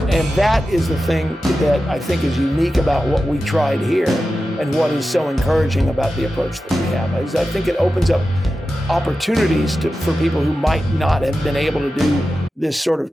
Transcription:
0.00 floor tom
0.11 C#2, kick, crash
0.54 kick
0.78 E2, crash
1.43 C#2, snare, crash
2.00 snare
2.09 E2, crash
2.52 C#2
2.75 C#2, kick, crash
3.17 kick
3.41 G#2, crash
4.06 A2, snare, crash
4.72 B2, crash
5.38 F#1, kick, crash
5.80 kick
6.03 A1, crash
6.69 F#1, snare, crash
7.36 A1, crash
7.79 F#1
8.02 F#1, kick, crash
8.45 kick
8.68 C#2, crash
9.35 D#2, snare, crash
9.92 snare
10.01 E2, crash
10.67 F#1, kick, crash
11.09 kick
11.33 A1, crash
11.98 F#1, snare, crash

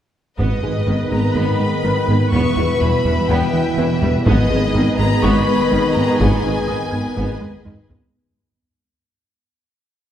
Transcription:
0.38 G#1 G#2 D#3 G#3 B3 D#4 B4 D#5, taiko
0.62 G#1 G#2 G#3 G#4 B4
0.87 G#1 G#2 D#3 B3
1.11 G#1 G#2 G#3 B3 G#4 A#5 A#6
1.35 G#1 G#2 G#3 B3 B5
1.60 G#3
1.84 G#1 G#2 D#3 G#3 D#4
2.08 G#1 G#2 G#3 B3
2.32 E1 E2 B2 E3 B3 E4 E5 C#6
2.57 E1 E2 G3 E4
2.81 E1 E2 E3 G3 B5
3.05 E1 E2 G3
3.29 E1 E2 E3 B3 G5 B5
3.53 E3
3.78 E1 E2 E3 B3
4.02 E1 E2 G3
4.26 G#1 G#2 D#3 G#3 B3 D#4 G#4 B4 D#5, taiko
4.50 G#1 G#2 G#3 G#4
4.74 G#1 G#2 D#3 B3
4.98 G#1 G#2 G#3 B3 A#5
5.22 G#1 G#2 G#3 B3 B5 C#6, taiko
5.47 G#3
5.71 G#1 G#2 D#3 G#3 D#4
5.96 G#1 G#2 G#3 B3 A#5
6.20 G#1 G#2 G#3 B3 G#5, taiko
6.44 G#1 G#2 G#3 G#4
6.68 G#1 G#2 D#3 B3 D#6
6.91 G#1 G#2 G#3 B3 G#6
7.17 G#1 G#2 G#3 B3, taiko
7.41 G#3, taiko low-mid
7.65 G#1 G#2 D#3 G#3 D#4, taiko low-mid
7.89 G#1 G#2 G#3 B3, taiko low

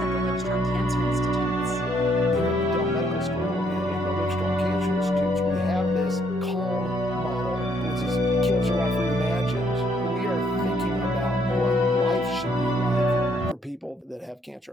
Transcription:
Already playing: B1 B2 F#3 F#4 E5
0.00 C#4 F#4 C#6
0.45 B1 B2 D4 F#4 D5 B5
0.91 F#4 D5
1.38 F#3 F#5 A5
1.87 F#4 B4 E5
2.36 E1 E2 E4 G4 C#5 G5
2.88 C#4 E4 C#5
3.40 F#1 F#2 D4 F#4 D5 F#5 B5
3.94 D4
4.46 F#3
4.71 G4
4.97 D4 A#4
5.22 B4
5.49 F#2 C#5 F#5 A#5
5.76 B4
6.02 F#4 A#4 C#5
6.29 G4
6.57 B1 B2 B3 F#4 D5 F#5 B5
7.08 F#4 E5
7.58 F#3 C#4 D5 F#5 D6
8.06 D4 F#4 B4 D5
8.56 E4 A4 D5 D6
9.06 D4 F#4 E5
9.55 B2 B3 G4 G5 B5
10.04 E4 F#5
10.53 G3 D4 E5
11.02 E4 C#5
11.50 F#4 B4 E5 G5 B5
11.98 E4
12.45 B1 B2 D4 F#4 D5 F#5 B5
12.92 C#4 F#4 D5 A5
13.37 E1 E2 B3 D5 E5
13.43 G5

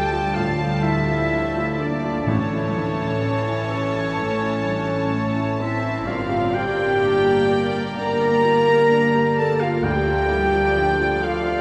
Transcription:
Already playing: D2 F3 G3 D4 E4 F4 G4 A4 G5 A5
0.11 F4
0.34 A2 F4 F5
0.58 F4
0.81 E4 E5
0.85 E4
1.07 F4
1.31 A3 D4
1.57 F4
1.78 A#3 D4 A4 D5
2.04 F4
2.24 A1 A2 E3 A3 C#4 A4 C#5 A5
2.28 C#5
2.53 E4
2.75 E3 D4
3.00 E4
3.24 C#4
3.48 E4
3.71 A4
3.94 E4
4.17 E3 A3
4.42 E4
4.65 G3 D4
4.88 E4
5.12 A3 C#4
5.36 E4
5.59 C4 E4 A4 E5
5.83 E4
6.06 G1 G2 G3 F4 A#4 D5 F5
6.29 G4
6.53 F4 G4 G5
6.77 G4
7.01 A#3 D4
7.26 G4
7.48 A#3 A#4
7.72 G4
7.96 D3 A#4 A#5
8.20 G4
8.44 F4
8.68 G4
8.91 D4
9.15 G4
9.37 A4 A#4 A5
9.60 F4 G4 F5
9.83 D2 F3 A3 G4 A4 D5 G5
10.06 F4
10.29 G3 E4
10.53 F4
10.76 F3 D4
11.00 F4
11.23 F4 A4 F5
11.47 F4

